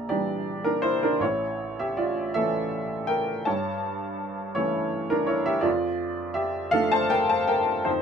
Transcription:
upright piano
Already playing: A#1 D5 A#5
0.09 E3 G3 D4 G4 D5
0.64 D4 A#4
0.82 E4 C5
1.03 D4 A#4
1.20 A1 E4 C#5
1.79 G4 E5
1.97 F4 D5
2.34 E3 A3 C#4 A4 E5
3.07 A#4 G5
3.45 G2 C#5 A5
4.55 E3 A3 C#4 E4 C#5
5.10 D4 A#4
5.27 E4 C#5
5.46 G4 E5
5.61 F2 F4 D5
6.34 G4 E5
6.71 F3 A3 D4 A4 F5
6.92 C5 A5
7.10 A#4 G5
7.30 C5 A5
7.47 A#4 G5
7.85 F2 D#4 C5

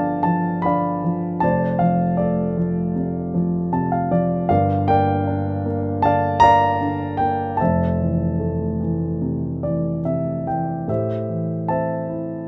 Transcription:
grand piano
Already playing: G1 G2 D3 F3 B3 B4 D5 F5 G5 A5
0.23 F3 A5
0.62 D3 D5 F5 B5
1.04 F3
1.40 F1 F2 C5 D5 A5
1.79 F3 F5
2.17 A3 A4 D5
2.57 F3
2.95 C3
3.34 F3
3.72 C3 A5
3.92 F5
4.11 F3 D5
4.49 G1 G2 A#4 D5 F5
4.88 A#3 A#4 D5 G5
5.27 D4
5.66 A#3
6.02 D3 D5 F5 A5
6.40 A#3 D5 F5 A#5
6.81 D3
7.17 A#3 G5
7.57 C5 E5 A5
7.61 F1 F2
8.00 E3
8.40 A3
8.81 E3
9.21 C3
9.63 E3 D5
10.05 C3 E5
10.47 E3 G5
10.88 A2 G4 C5 E5
11.29 E3
11.68 C4 C5 E5 A5
12.09 E4

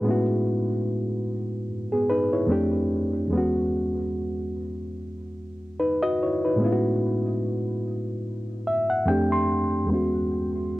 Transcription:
reed electric piano
Already playing: D#4 B4
0.01 A2 G#3 B3
0.07 C#4 E4 F#4
1.92 B3 G#4
2.10 D#4 B4
2.33 E4 C#5
2.47 F2 A3 C4 D4
2.52 G4
3.28 E2 G#3
3.33 B3 C#4
3.37 F#4
5.80 D#4 B4
6.03 F#4 D#5
6.23 E4 C#5
6.45 D#4 B4
6.56 A2 G#3 B3
6.62 C#4 E4 F4
6.72 F#4
8.67 E5
8.90 F#5
9.06 F2 A3 C4 D4 G5
9.10 G4
9.32 C6
9.84 E2 G#3
9.89 B3 C#4
9.94 F#4

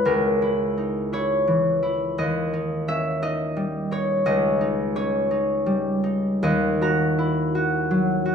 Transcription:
harp
Already playing: E4 E5
0.05 C#2 A#4
0.42 E4
0.78 D#4
1.13 E4 C#5
1.47 E3
1.83 E4
2.18 D#2 D#5
2.53 D#4
2.88 C#4 E5
3.22 D#4 D#5
3.56 G3
3.91 D#4 C#5
4.26 C#2 D#5
4.61 D#4
4.96 C#4 C#5
5.31 D#4
5.66 G3
6.04 D#4
6.43 D#2 D#5
6.81 F#4 A#5
7.18 E4
7.55 F#4
7.91 F#3
8.25 F#4

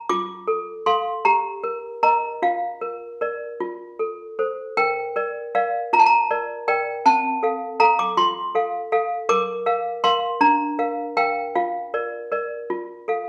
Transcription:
toy piano
0.09 F4 D6
0.48 A4
0.86 A4 F5 C6
1.25 G4 A#5
1.64 A#4
2.03 A#4 D#5 A#5
2.42 F4 F5
2.81 A#4
3.21 A#4 D5
3.60 F4
3.99 A4
4.39 A4 C5
4.77 A#4 G5
5.16 A#4 D5
5.55 A#4 D5 F5
5.93 F4 A#5
5.99 A5
6.06 A#5
6.31 A#4 D5
6.68 A#4 D5 G5
7.06 C4 A5
7.43 A4 F5
7.80 A4 F5 A#5
7.99 D6
8.17 F4 C6
8.55 A4 F5
8.92 A4 F5
9.29 A#4 D6
9.66 A#4 F5
10.04 A#4 F5 C6
10.41 D4 A#5
10.79 A#4 F5
11.17 A#4 F5 G5
11.55 F4 F5
11.94 A#4 D5
12.32 A#4 D5
12.70 F4
13.08 A4 F5

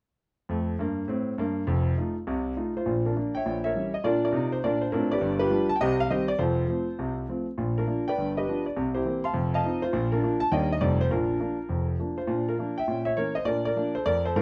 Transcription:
grand piano
0.49 F2 A3
0.79 G2 A#3
1.08 A2 C4
1.38 G2 A#3
1.67 F1 F2
1.98 A3 D#4 F4
2.27 C2 C3
2.56 A3 D#4 F4
2.77 F4 C5
2.86 A#1 A#2
3.06 D4 F4 A#4
3.17 F3 A#3 D4
3.35 C#5 E5 G5
3.46 A#1 A#2
3.64 A#4 C#5 E5
3.75 E3 G3 C#4
3.94 D#5
4.04 A#2 D4 F4 A#4 D5
4.25 F4 A#4 D5
4.32 C3 D#4
4.52 C5
4.64 A#2 D4 F4 A#4 D5
4.81 C5
4.92 A2 C4 D4 F4 A#4
5.12 G4 B4 D5
5.21 G1 G2
5.39 F4 G4 B4
5.50 F3 G3 D4
5.69 A5
5.76 G5
5.81 C2 C3 G4 C5 D#5
6.00 F5
6.10 D#3 G3 C4 G4 C5 D#5
6.28 D5
6.39 F1 F2 F4 A4 C5
6.68 F3 A3 C4
6.99 C2 C3
7.29 F3 A3 C4
7.58 A#1 A#2
7.78 D4 F4 A#4
7.87 F3 A#3 D4
8.08 B4 D5 G5
8.18 G1 G2
8.37 G4 B4 D#5
8.48 F3 B3 D4
8.66 D5
8.77 C2 C3
8.94 E4 G4 C5
9.05 E3 A#3 C4
9.24 F5 A5 C6
9.33 F1 F2
9.54 D#5 F5 A5
9.64 F3 C4 D#4
9.82 F4 C5
9.93 A#1 A#2
10.12 D4 F4 A#4
10.22 F3 A#3 D4
10.40 A5
10.52 D#2 D#3 G3 A#3 D4 D5 D#5 G5
10.72 D#5
10.81 F1 F2 G3 A3 D#4 D5
11.01 C5
11.11 A#1 A#2 D4 F4 A#4
11.40 F3 A#3 D4
11.69 F1 F2
11.99 F3 A#3 D4
12.18 F4 C5
12.27 A#2 D4
12.49 F4 A#4
12.58 F3 A#3 D4
12.78 E5 G5
12.88 A#2 C#4
13.05 C#5 E5
13.17 E3 A#3 C#4 A#4 C#5
13.35 C5 D#5
13.45 A#2 D4 A#4 D5
13.65 A#4 D5
13.76 F3 A#3 D4
13.95 A4 C5
14.06 F2 A#4 D5
14.25 A4 C5
14.36 G#1 G#2 F4 A#4

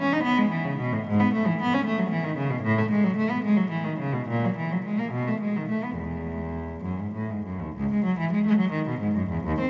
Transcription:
cello
0.01 C#4
0.13 D#4
0.23 B3
0.38 G#3
0.50 E3
0.65 C#3
0.79 B2
0.92 A2
1.07 G#2
1.20 B3
1.34 A3
1.47 E3
1.62 B3
1.74 C#4
1.85 A3
1.98 F#3
2.11 E3
2.24 D#3
2.37 C#3
2.50 B2
2.62 A2
2.78 A3
2.91 G#3
3.04 F#3
3.17 A3
3.30 B3
3.44 G#3
3.56 F#3
3.70 E3
3.84 D#3
3.99 C#3
4.13 B2
4.28 A#2
4.45 F#3
4.57 E3
4.72 F#3
4.84 G#3
4.99 A#3
5.12 B2
5.27 A3
5.40 G#3
5.56 D#3
5.69 A3
5.84 B3
5.97 E2
6.84 F#2
7.00 G#2
7.14 A2
7.31 G#2
7.45 F#2
7.61 D#2
7.76 C#2
7.93 G#3
8.04 F#3
8.18 E3
8.32 G#3
8.46 A3
8.59 F#3
8.71 D#3
8.88 B2
9.01 G#2
9.16 F#2
9.30 E2
9.44 D#2
9.60 C4

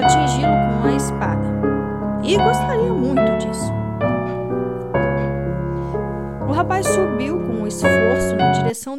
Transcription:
grand piano
0.02 C#2 F#5
0.43 G#3 F5
0.84 C#4 G#4
1.22 G#2
1.63 C#4 G#4
2.02 G#3
2.34 D2
2.39 F#5
2.80 F#3
3.17 A3 A4 E5
3.61 A2
4.01 B1 D5
4.50 B3 G4
4.94 C#2 C#5
5.46 F3
5.93 G#3 G#4
6.41 G#2
6.85 G#3 G#4 D5
7.35 F3
7.82 F#2 C#5
8.39 C#3 F#5

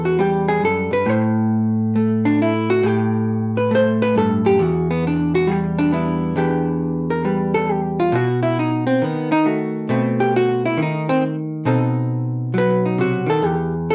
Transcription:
hollow-body jazz guitar
Already playing: E2
0.05 F#4
0.19 G3 G4
0.48 G#4
0.63 F#2 A4
0.91 G2 B4
1.06 A2 C5
1.96 A3
2.25 D4
2.42 E4
2.70 F#4
2.83 A2 G4
3.57 B4
3.71 A3 C5
4.02 B4
4.16 G2 A4
4.45 F#2 G4
4.59 E2 F#4
4.91 B3
5.07 D4
5.35 F#4
5.47 G3
5.51 G4
5.79 D4
5.92 B3 D4 E4
6.36 E2 B3 D4 G4
7.10 A#4
7.25 G3 B4
7.54 A4
7.72 G4
8.00 F4
8.12 B2 F#4
8.43 E4
8.59 D#4
8.87 C4
9.02 D#3 B3
9.32 D#4
9.45 A3 F#4
9.89 B2 A3 C4
10.20 G4
10.36 F#4
10.65 E4
10.77 D#3
10.82 D#4
11.09 C4
11.65 B2 C4 D#4 A4
12.54 F#3
12.58 B4
12.86 D#4
12.98 C3 F#4
13.26 D#3 A4
13.42 E2 G4
13.90 A4

